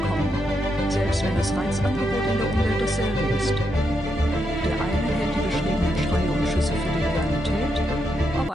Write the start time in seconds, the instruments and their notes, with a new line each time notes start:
Already playing: detuned saw bass G1, ambient pad G3 D4 B4 D5, french horn section B3 G4, cello section E4, violin section G5
0.03 double bass section G2, analog synth bass G2, viola section B4, violin section C5
0.18 double bass section G2, analog synth bass G2, cello section D4, viola section B4, violin section D5, taiko
0.32 analog synth bass G2, double bass section G2, viola section B4, violin section C5
0.47 double bass section G2, analog synth bass G2, viola section B4, violin section D5
0.62 analog synth bass G2, double bass section G2, viola section B4, violin section D5
0.77 double bass section G2, analog synth bass G3, viola section B4, violin section C5
0.92 analog synth bass G2, double bass section G2, viola section B4, violin section D5
1.07 analog synth bass G2, double bass section G2, cello section E4, viola section B4, violin section D5, taiko
1.22 double bass section G2, analog synth bass G3, viola section B4, violin section C5
1.36 analog synth bass G2, double bass section G2, cello section D4, viola section B4, violin section D5, taiko
1.51 analog synth bass G3
1.66 double bass section G2, analog synth bass G3, viola section B4, violin section D5
1.81 analog synth bass G2, double bass section G2, viola section B4, violin section D5, taiko
1.95 double bass section G2, analog synth bass G3, cello section G4, viola section B4, violin section C5
2.11 double bass section G2, analog synth bass G3, viola section B4, violin section D5
2.25 analog synth bass G2, double bass section G2, viola section B4, violin section D5
2.40 double bass section G2, analog synth bass G2, viola section B4, violin section C5
2.55 analog synth bass G2, double bass section G2, cello section G4, viola section B4, violin section D5, taiko
2.70 analog synth bass G2, double bass section G2, viola section B4, violin section C5
2.85 analog synth bass G2, double bass section G2, viola section B4, violin section D5
3.00 analog synth bass G2, double bass section G2, viola section B4, violin section D5
3.14 double bass section G2, analog synth bass G3, cello section G4, viola section B4, violin section C5, taiko low-mid
3.29 analog synth bass G2, double bass section G2, viola section B4, violin section D5, taiko low-mid
3.45 analog synth bass G2, double bass section G2, viola section B4, violin section D5, taiko high
3.59 double bass section G2, analog synth bass G3, viola section B4, violin section C5, taiko low
3.73 detuned saw bass D1, double bass section D2, analog synth bass D2, french horn section F3 A3, ambient pad F3 D4 A4 D5, cello section D4, viola section A4, violin section D5 F5, taiko
3.89 analog synth bass D3
4.03 double bass section D2, analog synth bass D3, viola section A4, violin section D5
4.17 analog synth bass D2, double bass section D2, viola section A4, violin section D5, taiko
4.32 double bass section D2, analog synth bass D3, cello section E4, viola section A4, violin section C5
4.47 double bass section D2, analog synth bass D3, viola section A4, violin section D5
4.62 analog synth bass D2, double bass section D2, viola section A4, violin section D5
4.77 analog synth bass D2, double bass section D2, viola section A4, violin section C5
4.92 analog synth bass D2, double bass section D2, cello section D4, viola section A4, violin section D5, taiko
5.07 analog synth bass D2, double bass section D2, viola section A4, violin section C5
5.22 analog synth bass D2, double bass section D2, viola section A4, violin section D5
5.37 analog synth bass D2, double bass section D2, viola section A4, violin section D5
5.52 double bass section D2, analog synth bass D3, viola section A4, violin section C5
5.67 analog synth bass D2, double bass section D2, viola section A4, violin section D5
5.81 analog synth bass D2, double bass section D2, cello section E4, viola section A4, violin section D5, taiko
5.96 double bass section D2, analog synth bass D3, viola section A4, violin section C5
6.11 analog synth bass D2, double bass section D2, cello section D4, viola section A4, violin section D5, taiko
6.27 analog synth bass D3
6.41 double bass section D2, analog synth bass D3, viola section A4, violin section D5
6.56 double bass section D2, analog synth bass D2, viola section A4, violin section D5, taiko
6.70 double bass section D2, analog synth bass D3, cello section E4, viola section A4, violin section C5
6.85 double bass section D2, analog synth bass D3, viola section A4, violin section D5
7.00 double bass section D2, analog synth bass D2, viola section A4, violin section D5
7.15 double bass section D2, analog synth bass D2, viola section A4, violin section C5
7.29 analog synth bass D2, double bass section D2, cello section D4, viola section A4, violin section D5, taiko
7.44 analog synth bass D2, double bass section D2, viola section A4, violin section C5
7.59 analog synth bass D2, double bass section D2, viola section A4, violin section D5
7.74 analog synth bass D2, double bass section D2, viola section A4, violin section D5
7.89 double bass section D2, analog synth bass D3, viola section A4, violin section C5
8.04 analog synth bass D2, double bass section D2, viola section A4, violin section D5
8.19 analog synth bass D2, double bass section D2, cello section E4, viola section A4, violin section D5, taiko
8.34 double bass section D2, analog synth bass D3, viola section A4, violin section C5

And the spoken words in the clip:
kommen, selbst wenn das Reizangebot in der Umwelt dasselbe ist. Der eine hält die beschriebenen Schreie und Schüsse für die Realität, aber